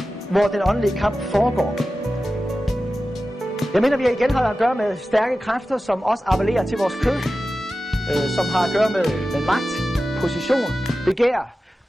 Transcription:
Already playing: E3 F#3 B3 D4 E4 F#4 E5
0.21 shaker
0.42 D5, muted fingered electric bass stroke, closed hi-hat
0.66 C#2, kick, shaker
0.86 E3 F#3 B3, closed hi-hat, shaker
1.13 C#5, shaker
1.33 D2 B4, closed hi-hat
1.58 D5, shaker
1.78 C#5, finger snap, snare, closed hi-hat, shaker
2.04 B1 B4, shaker
2.23 G#1 A4, closed hi-hat, shaker
2.49 C#5, shaker
2.68 A1 D3 G3 A3 B3 G4 B4 D5, kick, closed hi-hat, shaker
2.94 shaker
3.15 closed hi-hat
3.40 A4, shaker
3.59 finger snap, snare, closed hi-hat, shaker
3.84 shaker
4.05 B4, muted fingered electric bass stroke, closed hi-hat
4.30 A1, kick, shaker
6.32 A1 G3 B3 D4 E4 A4, kick, closed hi-hat, shaker
6.57 shaker
6.75 C#5, shaker
6.79 D5, closed hi-hat
7.03 B1, kick, shaker
7.23 E5, finger snap, snare, closed hi-hat, shaker
7.48 shaker
7.69 F#5, muted fingered electric bass stroke, closed hi-hat
7.93 A1, kick, shaker
8.13 B1 G3 B3 D4 F#4 A4, closed hi-hat, shaker
8.40 shaker
8.58 G3 B3 D4 F#4 A4, closed hi-hat, shaker
8.85 shaker
9.01 F3 E5, finger snap, shaker
9.06 G1 B3 D4 E4 A4 D5, snare, closed hi-hat
9.31 A1, shaker
9.50 F3 B3 D4 E4 B4, closed hi-hat
9.76 B1, shaker
9.95 C2 G3 C4 D4 E4 B4 D5, kick, closed hi-hat, shaker
10.20 shaker
10.40 closed hi-hat, shaker
10.66 B1, shaker
10.86 C5, finger snap, snare, closed hi-hat, shaker

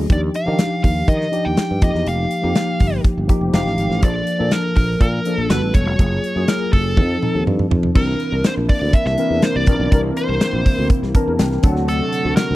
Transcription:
Already playing: F#3 A#3 F4 G#4
0.10 D#2 F3 D4 D#4 G4 D5, kick, closed hi-hat
0.34 F5, closed hi-hat
0.46 D#3 F3 D4 D#4 G4
0.59 snare, closed hi-hat
0.84 D#2 F5, kick, open hi-hat
1.08 D#3 D#5, kick, closed hi-hat
1.21 snare
1.32 F3 D4 D#4 G4, closed hi-hat
1.45 D#2 G5
1.57 snare, closed hi-hat
1.71 G2
1.81 F2 F3 A#3 D#4 G4 D#5, kick, closed hi-hat
1.95 E2, snare
2.06 F1 F5, closed hi-hat
2.31 closed hi-hat
2.42 F2 F3 A#3 D#4 G4
2.55 snare, closed hi-hat
2.80 G1, kick, open hi-hat
3.04 kick, closed hi-hat
3.18 G1
3.28 F3 A#3 D#4 G4, kick, closed hi-hat
3.41 F1
3.53 F1 F3 A3 D#4 G4 F5, snare, closed hi-hat
3.66 A1, snare
3.78 G#1, closed hi-hat
3.90 A1, snare
4.02 A#1 F3 A#3 D4 A4 D5, kick, closed hi-hat
4.27 closed hi-hat
4.39 A#2 F3 A#3 D4 A4
4.51 A#4, snare, closed hi-hat
4.75 A#1 A#4, kick, open hi-hat
5.01 A#2 A#4, kick, closed hi-hat
5.25 F3 A#3 D4 A4, closed hi-hat
5.38 A#1 A4
5.50 G1 G3 B3 F#4 A4 B4, snare, closed hi-hat
5.62 A1
5.74 E1 C#5, kick, closed hi-hat
5.87 F1
5.99 F#1 F#3 A#3 F4 G#4, kick, closed hi-hat
6.24 closed hi-hat
6.36 F#2 F#3 A#3 F4 G#4
6.48 A#4, snare, closed hi-hat
6.73 F#1 A4, kick, open hi-hat
6.97 F2 F3 C4 D#4 A4, kick, high tom
7.22 F3 C4 D#4 A4, mid tom
7.35 D#2
7.47 G2, mid tom
7.59 mid tom
7.71 F2, floor tom
7.83 floor tom
7.94 C2 C3 E3 A#3 C4 D4 E4 A#4, kick, crash
8.20 closed hi-hat
8.32 C2
8.44 C5, snare, closed hi-hat
8.57 A#1
8.69 D5, kick, open hi-hat
8.82 D2
8.93 E5, kick, closed hi-hat
9.06 C2 E5, snare
9.18 E3 C4 D4 A#4, closed hi-hat
9.30 E2
9.42 C5, snare, closed hi-hat
9.56 C2 D5
9.66 A#1 E3 C4 D4 A#4, kick, closed hi-hat
9.80 B1
9.92 C2 E3 C4 D4 A#4 D5, kick, closed hi-hat
10.17 C5, closed hi-hat
10.29 C2
10.41 snare, closed hi-hat
10.53 A#1
10.66 kick, open hi-hat
10.79 D2
10.90 kick, closed hi-hat
11.03 C2, snare
11.14 E3 C4 D4 A#4 A5, kick, closed hi-hat
11.28 E2
11.39 C2 G5, snare, closed hi-hat
11.52 snare
11.63 D2 D3 F#3 A3 C4 D4 F#4 A4 F#5, kick, closed hi-hat
11.76 snare
11.88 A4, closed hi-hat
12.12 closed hi-hat
12.25 D2
12.36 A#4, snare, closed hi-hat
12.51 D2

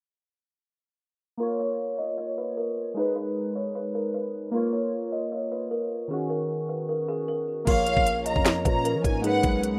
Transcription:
1.37 A#3 F4 A#4
1.42 C#5
1.59 C#5
1.99 D#5
2.18 C#5
2.38 B4
2.57 A#4
2.94 G#3 D#4 G#4
2.99 B4
3.16 B4
3.56 C#5
3.75 B4
3.95 A#4
4.14 B4
4.51 A#3 F4 A#4
4.56 C#5
4.73 C#5
5.12 D#5
5.32 C#5
5.52 B4
5.71 A#4
6.08 D#3 C#4 G#4
6.13 F#4
6.30 A#4
6.69 B4
6.89 A#4
7.08 G#4
7.28 A#4
7.65 A#1 F3 A#3 C#4 F4 A#4 F5, kick, closed hi-hat, crash
7.70 C#5
7.86 C#5, closed hi-hat
7.97 A#1, kick
8.07 closed hi-hat
8.26 D#5 A#5, closed hi-hat
8.36 F2, kick
8.45 C#5, finger snap, snare, closed hi-hat
8.65 A#2 B4 A#5, kick, closed hi-hat
8.85 A#4, closed hi-hat
8.95 F3
9.04 G#2 G#5, kick, closed hi-hat
9.22 G#3 B3 D#4 G#4 F#5, closed hi-hat
9.26 B4
9.43 B1 B4, kick, closed hi-hat
9.63 closed hi-hat
9.73 D#2

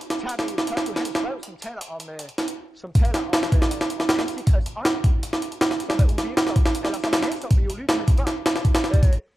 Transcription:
0.01 closed hi-hat
0.10 snare, closed hi-hat
0.29 closed hi-hat
0.39 snare
0.48 closed hi-hat
0.58 snare
0.67 closed hi-hat
0.77 snare
0.86 closed hi-hat
0.96 snare
1.05 closed hi-hat
1.15 snare
1.43 closed hi-hat
1.62 closed hi-hat
1.81 closed hi-hat
2.00 closed hi-hat
2.19 closed hi-hat
2.29 closed hi-hat
2.38 snare, closed hi-hat
2.48 closed hi-hat
2.95 kick, closed hi-hat
3.05 closed hi-hat
3.14 snare, closed hi-hat
3.33 snare, closed hi-hat
3.43 snare
3.52 kick, closed hi-hat
3.62 snare
3.71 closed hi-hat
3.81 snare
3.90 closed hi-hat
4.00 snare
4.09 snare, closed hi-hat
4.19 snare
4.28 closed hi-hat
4.38 closed hi-hat
4.47 kick, closed hi-hat
4.66 closed hi-hat
4.85 snare, closed hi-hat
5.04 kick, closed hi-hat
5.23 closed hi-hat
5.33 snare
5.42 closed hi-hat
5.52 closed hi-hat
5.61 snare, closed hi-hat
5.71 snare
5.80 closed hi-hat
5.90 snare
5.99 kick, closed hi-hat
6.09 closed hi-hat
6.18 snare, closed hi-hat
6.37 snare, closed hi-hat
6.47 snare
6.56 kick, closed hi-hat
6.66 snare
6.75 closed hi-hat
6.85 snare
6.94 closed hi-hat
7.04 snare
7.13 snare, closed hi-hat
7.23 snare
7.32 closed hi-hat
7.42 closed hi-hat
7.51 kick, closed hi-hat
7.70 closed hi-hat
7.89 snare, closed hi-hat
8.08 kick, closed hi-hat
8.18 closed hi-hat
8.27 snare, closed hi-hat
8.46 snare, closed hi-hat
8.56 snare
8.65 kick, closed hi-hat
8.75 snare, closed hi-hat
8.84 snare
8.94 kick, closed hi-hat
9.03 kick, closed hi-hat
9.13 closed hi-hat

